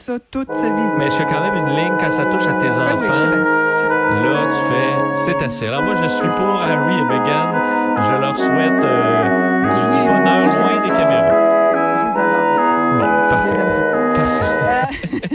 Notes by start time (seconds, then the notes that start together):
0.48 G#2 D#3 D#4 B4 G#5
0.93 C#3
1.36 D#3
1.78 D#3 B4
2.20 F#3
2.63 E3
3.01 D#3 A#4 A#5
3.44 A#4
3.90 B4
4.34 C#3 A#3 C#5 A#5
5.76 G#2 B3 D#4 B4 B5
6.20 G#3 B3 G#4
6.65 B3 D#4 B4 A#5
7.08 G#2 G#3 B3 G#4
7.52 B3 D#4 B4
7.94 G#3 B3 G#4 G#5
8.37 F#2 F#3 C4 F#4 D#5
8.78 G#3 D#4 G#4
9.02 E5
9.22 F#3 C4 F#4 F#5
9.63 F#2 G#3 D#4 G#4 G#5
10.04 F#3 C4 F#4
10.46 G#3 D#4 G#4 D#5
10.87 E2 E3 C#4 E4 E5
11.29 G#3 E4 G#4
11.72 E3 C#4 E4 G#5
12.14 E2 G#3 D4 B4 A#5
12.56 B3 E4 G#4
13.00 G#3 D4 B4 G#5
13.44 D#2 G#3 D#4 B4 D#5
13.93 B3 G#4
14.39 G#3 D#4 B4